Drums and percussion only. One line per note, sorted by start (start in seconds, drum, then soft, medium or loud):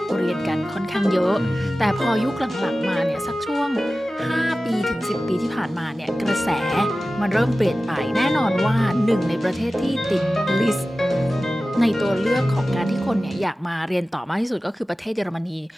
0.09 closed hi-hat soft
0.28 open hi-hat soft
0.40 open hi-hat soft
0.72 closed hi-hat soft
0.91 open hi-hat soft
1.03 closed hi-hat soft
1.22 open hi-hat soft
1.35 open hi-hat soft
1.66 open hi-hat soft
1.98 closed hi-hat soft
2.18 open hi-hat soft
2.31 open hi-hat soft
2.49 snare medium
2.49 ride medium
2.81 open hi-hat soft
2.93 closed hi-hat soft
3.24 open hi-hat soft
3.55 closed hi-hat soft
3.75 open hi-hat soft
3.87 open hi-hat soft
4.18 open hi-hat soft
4.50 closed hi-hat soft
4.69 open hi-hat soft
4.81 closed hi-hat soft
5.01 snare medium
5.01 ride medium
5.44 closed hi-hat soft
5.63 open hi-hat soft
5.76 open hi-hat soft
6.07 ride soft
6.26 snare medium
6.26 ride medium
6.38 hi-hat pedal medium
6.58 ride soft
6.69 hi-hat pedal soft
6.69 ride medium
6.89 ride soft
7.01 ride medium
7.33 hi-hat pedal medium
7.33 ride medium
7.52 ride soft
7.64 ride medium
7.83 ride soft
7.96 ride soft
8.15 snare medium
8.15 ride medium
8.27 hi-hat pedal medium
8.59 hi-hat pedal medium
8.59 ride medium
8.77 ride soft
8.90 ride soft
9.22 hi-hat pedal medium
9.22 ride medium
9.41 snare soft
9.41 ride soft
9.53 hi-hat pedal soft
9.53 ride medium
9.72 ride soft
9.84 ride soft
10.04 kick medium
10.04 crash medium
10.15 hi-hat pedal soft
10.35 ride soft
10.47 hi-hat pedal soft
10.47 ride medium
10.66 snare soft
10.66 ride soft
10.78 ride medium
11.10 hi-hat pedal medium
11.10 ride medium
11.30 snare soft
11.30 ride soft
11.42 ride soft
11.73 ride medium
11.93 kick medium
11.93 crash medium
12.04 hi-hat pedal medium
12.15 snare soft
12.23 snare soft
12.23 ride soft
12.36 hi-hat pedal medium
12.36 ride medium
12.55 snare soft
12.55 ride soft
12.67 ride medium
12.86 ride soft
12.98 ride medium
13.31 hi-hat pedal medium
13.31 ride medium